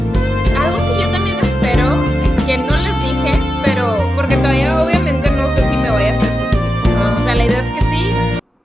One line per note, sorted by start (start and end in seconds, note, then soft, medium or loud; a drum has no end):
0.00 0.43 D#3 soft
0.00 0.47 A3 medium
0.00 1.69 A3 medium
0.00 1.69 C4 medium
0.00 0.46 D#4 medium
0.00 1.70 D#4 medium
0.00 0.47 F4 soft
0.00 1.70 F4 medium
0.00 1.71 A4 medium
0.00 1.71 C5 medium
0.00 4.26 F5 medium
0.14 0.47 G1 medium
0.14 0.79 C5 loud
0.14 kick medium
0.14 ride medium
0.44 0.72 F1 loud
0.44 1.73 D#3 medium
0.44 1.75 A3 medium
0.44 kick loud
0.44 ride medium
0.49 1.75 D#4 medium
0.49 1.76 F4 medium
0.66 snare soft
0.77 1.29 F1 loud
0.77 1.42 D5 loud
0.77 ride medium
1.41 1.68 C2 medium
1.41 2.39 C5 loud
1.41 snare medium
1.62 snare loud
1.71 2.00 D2 loud
1.71 2.06 D3 medium
1.71 4.24 F3 medium
1.71 2.06 F3 medium
1.71 4.25 C4 medium
1.71 2.06 C4 medium
1.71 4.26 D4 medium
1.71 6.81 C5 loud
1.71 4.27 D6 medium
1.71 kick loud
1.71 ride medium
1.75 2.07 D4 medium
1.75 4.26 F4 medium
1.75 2.05 A4 medium
1.75 4.27 C5 medium
2.06 2.57 D2 loud
2.06 3.03 C4 soft
2.06 3.03 D4 medium
2.06 3.02 A4 soft
2.06 ride medium
2.25 kick medium
2.38 2.70 A4 medium
2.38 snare loud
2.38 ride medium
2.69 3.34 C2 medium
2.69 3.30 A4 loud
2.69 kick medium
2.69 ride medium
3.00 4.29 F3 medium
3.00 4.30 C4 medium
3.00 ride medium
3.05 4.30 D4 medium
3.33 3.59 D2 loud
3.33 3.94 A4 medium
3.33 kick medium
3.33 ride medium
3.64 3.91 G2 medium
3.64 snare loud
3.64 ride medium
3.98 4.23 F2 medium
3.98 4.58 A#4 medium
3.98 ride medium
4.28 4.81 C2 loud
4.28 4.61 C3 medium
4.28 4.62 D#3 medium
4.28 6.81 A#3 medium
4.28 4.62 A#3 medium
4.28 6.81 C4 medium
4.28 4.61 C4 medium
4.28 6.82 D#4 medium
4.28 4.59 G4 medium
4.28 6.82 G4 medium
4.28 6.83 A#5 medium
4.28 ride medium
4.33 6.83 C5 medium
4.60 5.57 A#3 soft
4.60 5.58 C4 soft
4.60 5.57 G4 medium
4.60 ride medium
4.93 5.19 D#2 loud
4.93 5.28 C5 loud
4.93 snare loud
4.93 ride medium
5.25 5.60 D2 medium
5.25 5.90 D#5 loud
5.25 kick medium
5.25 ride medium
5.55 5.83 C2 loud
5.55 6.84 D#3 medium
5.55 6.86 A#3 medium
5.55 kick medium
5.55 ride medium
5.60 6.86 C4 medium
5.60 6.87 G4 medium
5.77 snare soft
5.88 6.40 A#1 loud
5.88 6.56 D#5 loud
5.88 ride medium
6.20 snare loud
6.20 ride medium
6.52 6.78 A1 medium
6.52 7.44 D5 loud
6.52 kick loud
6.52 ride medium
6.82 7.11 A#1 loud
6.82 7.17 A#2 medium
6.82 7.17 F3 medium
6.82 8.40 A#3 medium
6.82 8.40 D4 medium
6.82 8.40 F4 medium
6.82 8.40 D5 medium
6.82 8.40 A5 medium
6.82 8.40 D6 medium
6.82 kick loud
6.82 ride medium
6.86 7.18 A3 medium
6.86 7.17 D4 medium
6.86 7.15 F4 medium
6.86 8.40 D5 medium
6.86 8.40 A5 medium
7.16 7.68 A#1 loud
7.16 8.13 D4 soft
7.16 8.17 F4 medium
7.16 ride medium
7.36 kick medium
7.46 7.53 C5 medium
7.46 snare loud
7.46 ride medium
7.51 7.82 A#4 medium
7.80 8.32 A1 loud
7.80 8.40 A#4 loud
7.80 kick medium
7.80 ride medium
8.11 8.40 F3 medium
8.11 ride medium
8.16 8.40 D4 medium
8.16 8.40 F4 medium
8.32 snare soft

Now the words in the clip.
Algo que yo también espero, que no les dije, pero porque todavía obviamente no sé si me vaya a ser posible. Ah. O sea, la idea es que sí.